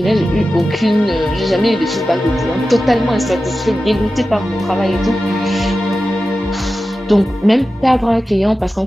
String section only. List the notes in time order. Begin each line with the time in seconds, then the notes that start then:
Already playing: G3 D4 F4 A#4
0.67 C3 C4 D#4
4.33 G3 D4 F4 A#4